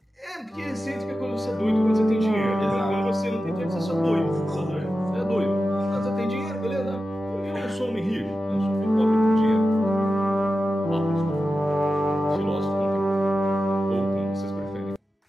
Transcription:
0.51 14.96 G2 medium
0.51 14.96 G3 medium
1.58 2.26 A3 medium
2.24 3.43 G3 medium
3.43 3.53 E3 medium
3.51 3.63 F#3 medium
3.61 3.69 E3 medium
3.68 3.78 F#3 medium
3.76 3.87 E3 medium
3.85 3.92 F#3 medium
3.90 4.24 E3 medium
4.23 4.83 D3 medium
4.82 5.26 F#3 medium
5.25 6.92 G3 medium
8.48 8.85 G3 medium
8.83 9.84 A3 medium
9.83 10.86 G3 medium
10.85 11.31 E3 medium
11.29 12.37 D3 medium
12.36 14.67 G3 medium

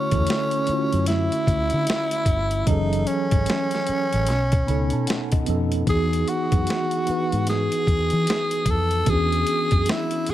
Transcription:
0.00 0.10 D3 medium
0.00 0.12 A3 medium
0.00 0.13 C#4 medium
0.00 1.07 C#4 medium
0.00 0.14 E4 medium
0.00 0.77 F#4 loud
0.10 0.26 E2 medium
0.10 0.62 D3 medium
0.10 0.63 A3 medium
0.10 0.63 C#4 medium
0.10 0.64 E4 medium
0.10 kick medium
0.10 closed hi-hat soft
0.15 0.64 A4 medium
0.27 snare medium
0.27 closed hi-hat medium
0.51 closed hi-hat soft
0.66 2.15 D3 medium
0.66 2.15 A3 medium
0.66 2.16 C#4 medium
0.66 2.17 E4 medium
0.66 muted fingered electric bass stroke soft
0.66 closed hi-hat medium
0.71 0.77 F4 medium
0.77 2.21 F#4 medium
0.93 1.28 F#2 medium
0.93 closed hi-hat soft
1.06 2.68 E4 medium
1.06 snare soft
1.06 closed hi-hat medium
1.32 closed hi-hat soft
1.47 1.69 D2 medium
1.47 kick medium
1.47 closed hi-hat soft
1.70 1.86 D3 medium
1.70 closed hi-hat soft
1.87 snare loud
1.87 closed hi-hat medium
2.11 closed hi-hat medium
2.26 2.62 G1 medium
2.26 kick medium
2.26 closed hi-hat medium
2.51 closed hi-hat soft
2.66 3.03 F#1 loud
2.66 4.16 E3 medium
2.66 4.15 F#3 medium
2.66 4.15 C#4 medium
2.66 3.08 D#4 medium
2.66 4.17 G#4 medium
2.66 kick loud
2.66 closed hi-hat medium
2.71 4.17 A4 medium
2.93 closed hi-hat soft
3.07 5.47 C#4 medium
3.07 closed hi-hat medium
3.31 3.46 G#1 medium
3.31 kick medium
3.31 closed hi-hat soft
3.46 snare medium
3.46 closed hi-hat medium
3.71 snare soft
3.71 closed hi-hat soft
3.87 muted fingered electric bass stroke soft
3.87 closed hi-hat medium
4.13 4.28 A1 medium
4.13 closed hi-hat soft
4.27 4.63 B1 medium
4.27 snare soft
4.27 closed hi-hat medium
4.52 kick medium
4.52 closed hi-hat soft
4.65 4.90 C#2 medium
4.65 5.40 B2 medium
4.65 5.41 B3 medium
4.65 5.41 C#4 medium
4.65 5.42 D#4 medium
4.65 4.90 B5 medium
4.65 closed hi-hat soft
4.70 5.43 A4 medium
4.90 5.06 B2 medium
4.90 5.06 A5 medium
4.90 closed hi-hat soft
5.07 5.30 F#5 medium
5.07 snare medium
5.07 closed hi-hat medium
5.32 5.46 D#5 medium
5.32 kick medium
5.32 closed hi-hat medium
5.45 5.83 F2 medium
5.45 5.83 B2 medium
5.45 5.83 B3 medium
5.45 5.84 C#4 medium
5.45 5.85 D#4 medium
5.45 5.84 D#5 medium
5.45 closed hi-hat medium
5.50 5.86 A4 medium
5.72 closed hi-hat soft
5.85 6.23 E2 loud
5.85 6.44 E3 medium
5.85 6.44 B3 medium
5.85 6.45 D#4 medium
5.85 6.46 F#4 medium
5.85 kick medium
5.85 closed hi-hat medium
5.89 6.30 G#4 medium
5.89 6.46 G#4 medium
6.13 closed hi-hat soft
6.28 7.48 F#4 medium
6.28 closed hi-hat medium
6.50 6.66 F#2 medium
6.50 7.02 E3 medium
6.50 7.02 B3 medium
6.50 7.03 D#4 medium
6.50 7.03 F#4 medium
6.50 kick medium
6.50 closed hi-hat soft
6.55 7.04 G#4 medium
6.67 snare medium
6.67 closed hi-hat medium
6.91 closed hi-hat soft
7.05 8.55 E3 medium
7.05 8.55 B3 medium
7.05 8.56 D#4 medium
7.05 8.56 F#4 medium
7.05 muted fingered electric bass stroke soft
7.05 closed hi-hat medium
7.10 8.57 B4 medium
7.32 7.68 G#2 medium
7.32 closed hi-hat soft
7.47 8.71 G#4 medium
7.47 snare soft
7.47 closed hi-hat medium
7.72 closed hi-hat soft
7.87 8.09 E2 medium
7.87 kick medium
7.87 closed hi-hat soft
8.10 8.26 E3 medium
8.10 closed hi-hat soft
8.27 snare medium
8.27 closed hi-hat medium
8.51 closed hi-hat medium
8.66 9.02 F2 medium
8.66 kick medium
8.66 closed hi-hat medium
8.70 9.11 A4 medium
8.91 closed hi-hat soft
9.05 9.43 E2 medium
9.05 10.34 E3 medium
9.05 10.34 B3 medium
9.05 10.34 C#4 medium
9.05 10.34 D4 medium
9.05 10.34 F#4 medium
9.05 kick loud
9.05 closed hi-hat medium
9.10 9.92 G#4 loud
9.10 10.34 G#4 medium
9.32 closed hi-hat soft
9.47 closed hi-hat medium
9.71 9.86 F#2 medium
9.71 kick medium
9.71 closed hi-hat soft
9.86 snare medium
9.86 closed hi-hat medium
9.90 10.32 E4 medium
10.11 closed hi-hat soft
10.27 10.34 G#4 medium
10.27 muted fingered electric bass stroke soft
10.27 closed hi-hat medium

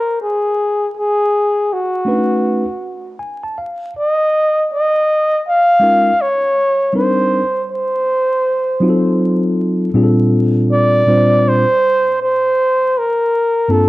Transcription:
0.00 0.18 A#4 medium
0.21 0.92 G#4 medium
0.98 1.75 G#4 medium
1.73 3.21 F#4 medium
2.05 2.63 A3 medium
2.05 2.63 C#4 medium
2.05 2.15 D4 medium
2.05 2.64 F#4 medium
2.05 2.64 B4 medium
2.13 2.67 D#4 medium
3.19 3.42 G#5 medium
3.43 3.56 A5 medium
3.58 3.93 F5 medium
3.98 4.68 D#5 loud
4.74 5.43 D#5 loud
5.48 6.23 F5 loud
5.79 6.10 G#3 medium
5.79 6.11 C#4 medium
5.79 6.11 D#4 medium
5.79 6.11 F4 medium
5.79 6.12 A#4 medium
6.21 6.96 C#5 medium
6.93 7.41 G3 medium
6.93 7.41 C4 medium
6.93 7.42 D4 medium
6.93 7.42 D#4 medium
6.93 7.42 A#4 medium
6.93 7.67 C5 medium
7.72 9.54 C5 medium
8.80 9.88 F#3 medium
8.80 9.89 C4 medium
8.80 9.89 D#4 medium
8.80 9.89 F4 medium
8.80 8.91 F#4 medium
8.90 9.93 A4 medium
9.94 11.01 A#2 medium
9.94 11.01 G3 medium
9.94 11.02 C4 medium
9.94 11.02 D4 medium
9.94 11.02 F4 medium
9.94 10.04 G#4 medium
10.03 11.06 A4 medium
10.73 11.50 D5 loud
11.06 11.63 A#2 medium
11.06 11.64 G3 medium
11.06 11.64 C4 medium
11.06 11.64 D4 medium
11.06 11.65 F4 medium
11.06 11.65 C5 medium
11.49 12.22 C5 loud
12.22 13.00 C5 medium
12.98 13.73 A#4 loud
13.68 13.89 G2 medium
13.68 13.89 A#3 medium
13.68 13.89 C4 medium
13.68 13.89 D4 medium
13.68 13.89 F4 medium
13.68 13.89 A4 medium

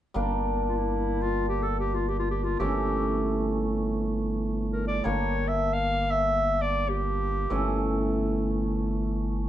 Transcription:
0.14 2.57 G1 medium
0.14 2.66 G3 medium
0.14 2.67 A#3 soft
0.14 2.67 D4 medium
0.68 0.78 F4 soft
0.77 1.23 E4 medium
1.21 1.48 F4 medium
1.48 1.64 G4 medium
1.62 1.79 A4 medium
1.79 1.96 G4 medium
1.94 2.09 F4 medium
2.08 2.18 G4 medium
2.19 2.29 F4 medium
2.31 2.45 G4 medium
2.44 2.58 F4 medium
2.59 5.02 G1 medium
2.59 5.11 E3 soft
2.59 5.11 A3 soft
2.59 5.11 C#4 medium
2.59 3.67 G4 medium
4.73 4.86 A#4 medium
4.87 5.06 D5 medium
5.04 7.47 G1 medium
5.04 7.56 G3 medium
5.04 7.57 A#3 soft
5.04 7.57 D4 medium
5.04 5.49 C#5 medium
5.48 5.75 E5 medium
5.73 6.12 F5 medium
6.10 6.63 E5 medium
6.61 6.90 D5 medium
6.89 7.93 G4 medium
7.50 9.49 G1 medium
7.50 9.49 E3 medium
7.50 9.49 A3 soft
7.50 9.49 C#4 medium

